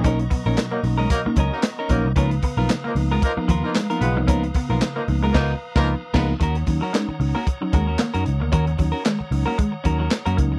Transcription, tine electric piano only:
X:1
M:4/4
L:1/16
Q:"Swing 16ths" 1/4=113
K:Ebm
V:1 name="Tine electric piano"
[^A,^C^D] z [=B,,^F,] [A,CD] [B,,F,] z [A,CD] [CD] [B,,F,] [A,CD] [CD] z3 [A,CD] z | [F,B,CE] z D, [F,B,CE] D, z [F,B,CE] [CE] z [F,B,CE] D, [F,B,CE] z [F,B,CE] D, [F,B,CE] | [F,B,CE] z D, [F,B,CE] D, z [F,B,CE] [CE] z3 [F,B,CE]2 z [F,B,CE]2 | z [DE] [G,DE] z [DE] E, [DE] z2 [G,DE] z E, z [G,DE] z E, |
E, z [DE] z E, z [G,DE] [DE] E, z [G,DE] [DE] z2 [G,DE] z |]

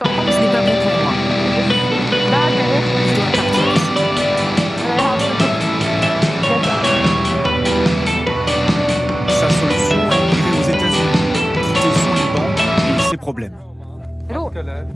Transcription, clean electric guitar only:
X:1
M:4/4
L:1/8
Q:1/4=146
K:Edor
V:1 name="Clean electric guitar"
B d2 d4- d | B A B4- B z | B d2 d4 z | c d e3 e2 c |
e c3 B3 A | B d4 d2 B | e c3 B3 A | B c4 e2 c |]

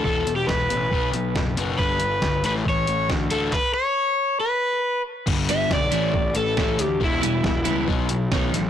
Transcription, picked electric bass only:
X:1
M:4/4
L:1/8
Q:1/4=138
K:Edor
V:1 name="Picked electric bass" clef=bass
E,,, E,,, E,,, A,,, B,,, B,,, F,,,2 | G,,, G,,, G,,, A,,, A,,, A,,, D,,2 | z8 | G,,,2 B,,, A,,, A,,, A,,, A,,, D,, |
E,,, E,,, E,,, C,, B,,,2 B,,, A,,, |]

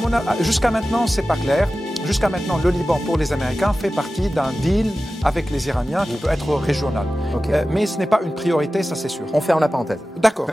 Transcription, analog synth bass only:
X:1
M:4/4
L:1/16
Q:"Swing 16ths" 1/4=116
K:Dm
V:1 name="Analog synth bass" clef=bass
D,, z2 D,,2 z D,, z2 A,,,2 A,,, A,,, z3 | C,, z2 C,,2 z C,, z G,,, G,,,2 G,,, G,,, z3 | C,, z2 C,,2 z C,, z2 G,,,2 G,,, G,,, z3 | D,,12 z4 |
z16 |]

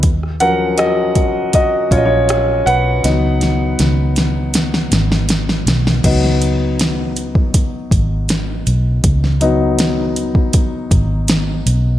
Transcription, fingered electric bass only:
X:1
M:4/4
L:1/8
Q:1/4=80
K:C#mix
V:1 name="Fingered electric bass" clef=bass
D,,4- D,, A,,,2 B,,, | C,,2 C,,3 G,,,2 B,,, | C,,4- C,, G,,,2 B,,, | C,,4- C,, G,,,2 B,,, |]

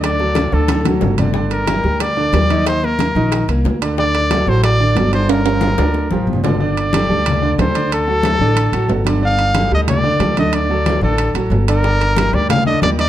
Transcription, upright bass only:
X:1
M:4/4
L:1/8
Q:1/4=183
K:Gm
V:1 name="Upright bass" clef=bass
D,,3 D,,3 G,,,2- | G,,,3 D,,3 E,,2- | E,,3 B,,,2 C,, D,,2- | D,,3 A,,,3 G,,,2- |
G,,,3 D,,2 A,,, G,,,2- | G,,,3 D,,3 D,,2- | D,,3 A,,,2 A,,, G,,,2- | G,,,3 D,,3 D,,2- |
D,,3 A,,,2 A,,, G,,,2- | G,,,3 D,,3 E,,2 |]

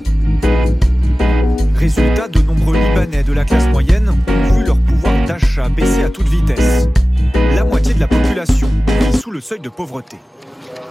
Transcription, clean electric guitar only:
X:1
M:4/4
L:1/8
Q:"Swing 16ths" 1/4=78
K:G#dor
V:1 name="Clean electric guitar"
z [B,DGB] z [B,DGB] z [B,DGB] z [B,DGB] | z [A,CFA] z [A,CFA] z [A,CFA] z [A,CFA] | z [B,DGB] z [B,DGB] z [B,DGB] z [B,DGB] |]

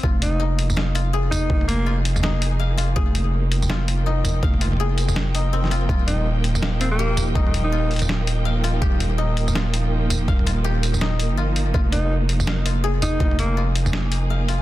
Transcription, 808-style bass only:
X:1
M:4/4
L:1/16
Q:"Swing 16ths" 1/4=164
K:Fm
V:1 name="808-style bass" clef=bass
F,,,16 | F,,,16 | F,,,16 | F,,,16 |
E,,,16 | E,,,16 | E,,,16 | E,,,8- E,,,3 G,,,4 F,,, |
F,,,16 | F,,,16 |]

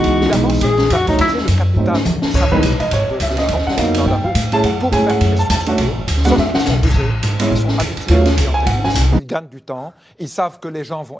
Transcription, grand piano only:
X:1
M:4/4
L:1/8
Q:"Swing" 1/4=209
K:C#m
V:1 name="Grand piano"
z8 | z8 | c B2 d c z e d- | d f ^e z =g e2 a |
f z g f2 a a z | z3 f e f z2 | z8 | z3 g f g z2 |]
V:2 name="Grand piano"
[E,G,B,D]2 [E,G,B,D]2 z3 [F,A,CD] | z4 [F,A,^B,D] z3 | z [E,G,B,D] z6 | z2 [F,^A,B,D]2 z3 [=A,CEG] |
z2 [A,CEG]3 z2 [A,C=DF] | z3 [G,B,=DF] z4 | z3 [G,B,CE] z4 | [F,A,C^E] z6 [=E,G,B,D] |]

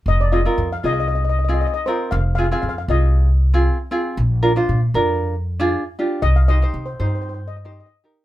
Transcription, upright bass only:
X:1
M:4/4
L:1/8
Q:1/4=117
K:Fdor
V:1 name="Upright bass" clef=bass
F,,,2 F,, C,,4 z | F,,,2 F,, C,,4 z | B,,,2 B,, F,,4 z | C,,2 C, G,,4 z |]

